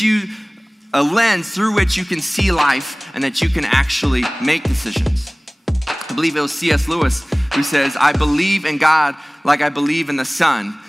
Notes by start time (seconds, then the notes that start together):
1.77 kick, closed hi-hat
1.98 closed hi-hat
2.19 closed hi-hat
2.39 kick, closed hi-hat
2.46 closed hi-hat
2.53 closed hi-hat
2.60 clap, closed hi-hat
2.65 closed hi-hat
2.70 closed hi-hat
2.75 closed hi-hat
2.80 closed hi-hat
3.01 closed hi-hat
3.21 closed hi-hat
3.42 kick, closed hi-hat
3.62 closed hi-hat
3.73 kick
3.83 closed hi-hat
4.03 kick, closed hi-hat
4.24 clap, closed hi-hat
4.45 closed hi-hat
4.65 kick, closed hi-hat
4.70 closed hi-hat
4.75 closed hi-hat
4.81 closed hi-hat
4.86 open hi-hat
4.96 kick
5.06 kick, closed hi-hat
5.27 closed hi-hat
5.48 closed hi-hat
5.68 kick, closed hi-hat
5.75 closed hi-hat
5.82 closed hi-hat
5.88 clap, closed hi-hat
5.94 closed hi-hat
5.99 closed hi-hat
6.04 closed hi-hat
6.09 closed hi-hat
6.29 closed hi-hat
6.50 closed hi-hat
6.71 kick, closed hi-hat
6.91 closed hi-hat
7.01 kick
7.12 closed hi-hat
7.22 closed hi-hat
7.32 kick, closed hi-hat
7.53 clap, closed hi-hat
7.74 closed hi-hat
7.84 clap
7.94 closed hi-hat
8.01 closed hi-hat
8.08 closed hi-hat
8.14 kick, crash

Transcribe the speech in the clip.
you a lens through which you can see life and that you can actually make decisions. I believe it was C.S. Lewis who says, I believe in God like I believe in the sun,